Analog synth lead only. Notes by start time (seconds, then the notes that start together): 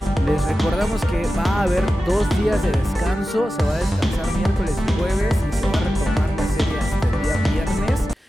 0.06 G3
0.17 A#4
0.28 D4
0.38 D4
0.60 D4
0.70 D4
0.81 A#4
0.92 D4
1.02 A#4
1.13 D4
1.24 D4
1.45 D4
1.56 D4
1.77 D4
1.88 D4
1.99 F#4
2.10 D4
2.20 D4
2.31 F#4
2.42 D4
2.52 D4
2.63 G4
2.74 D4
2.85 D4
2.95 A4
3.06 D4
3.17 D4
3.27 A#4
3.38 D4
3.49 D4
3.60 G4
3.70 G3
3.81 G3
4.02 G3
4.13 G3
4.24 G4
4.34 G3
4.45 G4
4.56 G3
4.67 G3
4.88 G3
4.99 G3
5.20 G3
5.31 G3
5.42 D4
5.52 G3
5.63 G3
5.74 D4
5.85 G3
5.95 G3
6.06 D4
6.17 G3
6.27 G3
6.38 D4
6.49 G3
6.60 G3
6.70 G4
6.81 G3
6.92 G3
7.02 A4
7.13 D4
7.24 D4
7.45 D4
7.56 D4
7.67 A4
7.77 D4
7.88 A4
7.99 D4
8.10 D4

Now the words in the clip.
Les recordamos que va a haber dos días de descanso. Se va a descansar miércoles y jueves y se va a retomar la serie hasta el día viernes,